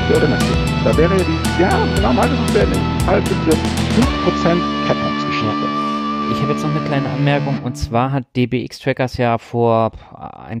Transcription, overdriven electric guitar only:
0.00 1.68 E2 medium
0.00 1.69 B2 medium
0.00 1.72 E3 loud
0.00 1.69 G3 loud
0.00 1.70 B3 medium
0.00 1.69 G4 loud
1.70 1.96 B2 medium
1.70 1.98 E3 medium
1.70 1.96 G3 medium
1.70 1.99 B3 medium
1.70 1.95 G4 medium
1.74 1.95 E2 medium
1.96 3.76 E2 medium
1.96 3.77 B2 medium
1.96 3.77 E3 medium
1.96 3.78 G3 medium
1.96 3.77 B3 medium
1.96 3.76 G4 loud
3.77 4.04 E2 medium
3.77 4.03 B2 medium
3.77 4.02 E3 medium
3.77 4.03 G3 medium
3.77 4.02 B3 medium
3.77 4.02 G4 medium
4.02 7.52 D3 loud
4.02 7.54 A3 medium
4.02 7.55 D4 loud
4.06 7.56 F#4 medium

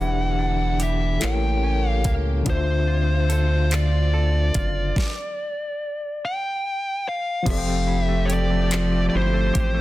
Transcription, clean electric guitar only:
0.00 1.30 E3 medium
0.00 0.38 E4 medium
0.00 0.79 G4 medium
0.39 1.30 D4 medium
0.80 1.30 G4 medium
1.21 2.55 A2 medium
1.63 2.55 C#4 medium
2.05 2.55 A#3 medium
2.47 4.97 D3 medium
2.88 3.71 F4 medium
3.29 4.12 A4 medium
3.72 4.54 F4 medium
4.14 5.05 A4 medium
4.55 5.05 F4 medium
7.46 8.71 F3 medium
7.67 8.07 A3 medium
7.87 9.12 E4 medium
8.09 8.49 A3 medium
8.29 9.53 G4 medium
8.50 8.90 A3 medium
8.71 9.81 F3 medium
8.91 9.33 A3 medium
9.13 9.81 E4 medium
9.34 9.73 A3 medium
9.54 9.81 G4 medium
9.74 9.81 A3 medium

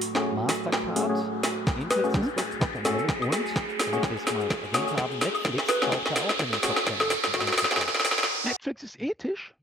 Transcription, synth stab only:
0.15 0.34 A3 medium
0.15 0.34 C#4 medium
0.15 0.34 F#4 medium
0.15 0.34 G#4 medium
0.96 1.07 A3 medium
0.96 1.07 C#4 medium
0.96 1.07 F#4 medium
0.96 1.07 G#4 medium
1.09 1.20 A3 medium
1.09 1.20 C#4 medium
1.09 1.20 F#4 medium
1.09 1.20 G#4 medium
2.04 2.23 A3 medium
2.04 2.23 C#4 medium
2.04 2.23 F#4 medium
2.04 2.23 G#4 medium
2.85 2.99 A3 medium
2.85 2.99 C#4 medium
2.85 2.99 F#4 medium
2.85 2.99 G#4 medium
3.93 4.12 A3 medium
3.93 4.12 C#4 medium
3.93 4.12 F#4 medium
3.93 4.12 G#4 medium
4.74 4.88 A3 medium
4.74 4.88 C#4 medium
4.74 4.88 F#4 medium
4.74 4.88 G#4 medium
5.82 6.01 A3 medium
5.82 6.01 C#4 medium
5.82 6.01 F#4 medium
5.82 6.01 G#4 medium
6.63 6.77 A3 medium
6.63 6.77 C#4 medium
6.63 6.77 F#4 medium
6.63 6.77 G#4 medium
7.71 7.90 A3 medium
7.71 7.90 C#4 medium
7.71 7.90 F#4 medium
7.71 7.90 G#4 medium

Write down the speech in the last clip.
Mastercard, Intel, Cisco, mhm. Procter Gamble und, damit wir es mal erwähnt haben, Netflix tauchte auch in den Top 10 auf mit einem Prozent. Netflix ist ethisch?